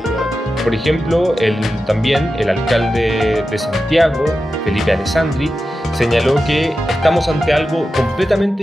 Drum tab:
CC |------------------------------------------------|------------------------------------------------|------------------------------------------------|x-----------------------------------------------|
HH |x-----x-----x-----x-----x--x--x-----x-----x--x--|x-----x-----x-----x-----x--x--x-----x-----x--x--|x-----x-----x-----x-----x--x--x-----x-----x--x--|------x-----x-----x-----x--x--x-----x-----x--x--|
CP |------------x-----------------------x-----------|------------x-----------------------x-----------|------------x-----------------------------------|------------x-----------------------x-----------|
SD |------------o-----------------------o-----------|------------o-----------------------o-----------|------------o-----------------------o-o-o-o-o-o-|------------o-----------------------o-----------|
BD |o-----------------o-----o-----------------------|o-----------------o-----o-----------------o-----|o-----------------o-----o-----------------------|o-----------------o-----o-----------------o-----|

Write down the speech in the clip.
ayudar a todos. Por ejemplo, el, también el alcalde de Santiago, Felipe Alessandri, señaló que estamos ante algo completamente